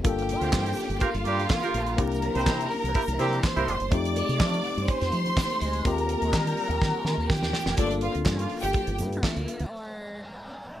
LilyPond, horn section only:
\new Staff \with { instrumentName = "Horn section" } { \time 4/4 \key g \minor \tempo 4 = 124 r8. <c' f' g' c''>8. r8 <bes f' g' bes'>16 r16 <g bes d' g'>8 r16 <bes f' g' bes'>8 r16 | r8. <c' e' g' c''>8. r8 <bes e' g' bes'>16 r16 <g c' e' g'>8 r16 <bes e' g' bes'>8 r16 | r1 | r1 |
r1 | }